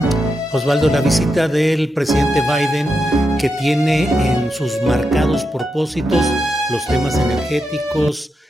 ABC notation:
X:1
M:4/4
L:1/16
Q:1/4=119
K:A
V:1 name="Violin section"
e12 z4 | g6 g3- g/2 g/2 f2 ^e4 | f2 c8 z6 | g6 f4 e2 d4 |]
V:2 name="Hollow-body jazz guitar"
z16 | z16 | z6 B2 A c e2 f3 z | z16 |]
V:3 name="Grand piano" clef=bass
[A,,,A,,E,B,CA]2 z4 [E,,,E,,E,B,CA]2 [A,,,A,,E,B,CA]2 z6 | [C,,C,^E,G,CG]2 z4 [G,,,G,,E,G,CG]2 [C,,C,E,G,CG]2 z4 z/2 _B,,,/2 =B,,,/2 =C,,/2 | [C,,C,F,A,F]2 z4 [C,,C,F,A,F]2 [C,,C,F,A,F]2 z4 z/2 B,,,/2 =C,,/2 ^C,,/2 | [D,,D,F,B,F]2 z4 [D,,D,F,B,F]2 [D,,D,F,B,F]2 z4 z/2 C,,/2 D,,/2 z/2 |]
V:4 name="Double bass" clef=bass
A,,,2 z4 E,,,2 A,,,2 z6 | C,,2 z4 G,,,2 C,,2 z4 B,,,2 | C,,2 z4 C,,2 C,,2 z4 =C,,2 | D,,2 z4 D,,2 D,,2 z4 D,,2 |]